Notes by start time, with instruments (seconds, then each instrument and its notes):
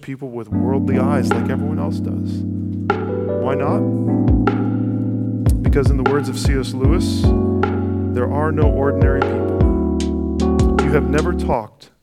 0.51 tine electric piano G2 F#3 A3 B3 D4
0.91 tine electric piano G2 F#3 A3 B3 E4
1.31 cross-stick
2.89 tine electric piano F#4 A4, cross-stick
3.09 tine electric piano G4 B4
3.29 tine electric piano B4 D5
3.48 tine electric piano G4 B4
3.67 tine electric piano A2 G3 B3 C4 E4
4.07 tine electric piano A2 G3 B3 C4 D4
4.28 kick
4.47 cross-stick
5.46 kick
5.66 kick
5.86 kick
6.06 cross-stick
6.45 kick
6.83 tine electric piano F#2 G#3 A#3 C#4 E4, kick
7.22 tine electric piano F#2 G#3 A#3 C#4 F#4, kick
7.63 cross-stick
8.62 tine electric piano C#5 E5, kick
8.82 tine electric piano A#4 C#5
9.01 tine electric piano F#4 A#4, kick
9.21 tine electric piano E4 G#4, cross-stick
9.41 tine electric piano D#4 F#4
9.59 tine electric piano D2 F#3 A3 C4 E4, kick
10.00 closed hi-hat
10.38 tine electric piano D2 F#3 A3 C4 F#4, closed hi-hat
10.59 kick, closed hi-hat
10.79 cross-stick, closed hi-hat
11.18 closed hi-hat